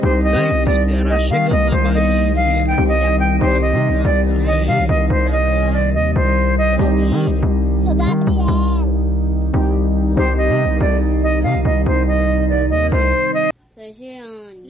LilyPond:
<<
  \new Staff \with { instrumentName = "Flute" } { \time 4/4 \key c \minor \tempo 4 = 142 c''8 ees''4 d''8 r8 ees''8 f''8 ees''8 | c''8 ees''4 f''8. g''8 ees''8. g''8 | c''8 ees''4 d''8 r8 ees''8 f''8 ees''8 | c''8 ees''4 d''8 ees''8 c''4 ees''8 |
r1 | r1 | c''8 ees''4 d''8 r8 ees''8 f''8 ees''8 | c''8 ees''4 d''8 ees''8 c''4 ees''8 | }
  \new Staff \with { instrumentName = "Synth keys" } { \time 4/4 \key c \minor <g c' ees' g'>1~ | <g c' ees' g'>2~ <g c' ees' g'>8 <g c' ees' g'>4. | <g c' ees' g'>1~ | <g c' ees' g'>1 |
<g c' ees' g'>1~ | <g c' ees' g'>2~ <g c' ees' g'>8 <g c' ees' g'>4. | <g c' ees' g'>1~ | <g c' ees' g'>1 | }
  \new Staff \with { instrumentName = "Ambient pad" } { \clef bass \time 4/4 \key c \minor << { ees'1~ | ees'1~ | ees'1~ | ees'1 |
ees'1~ | ees'1~ | ees'1~ | ees'1 | } \\ { <c ees g>1~ | <c ees g>1~ | <c ees g>1~ | <c ees g>1~ |
<c ees g>1~ | <c ees g>1 | <c ees g>1~ | <c ees g>1 | } >> }
  \new Staff \with { instrumentName = "808-style bass" } { \clef bass \time 4/4 \key c \minor c,8. ees16. c,16. c,4. ees8 c,8 | c,2~ c,8 c,4. | c,8. c16. c,16. c,4. c16 c,16 c,8 | c,2 ees,8 c,4. |
c,8. ees16. c,16. c,4. ees8 c,8 | c,2~ c,8 c,4. | c,8. c16. c,16. c,4. c16 c,16 c,8 | c,2 ees,8 c,8 r4 | }
>>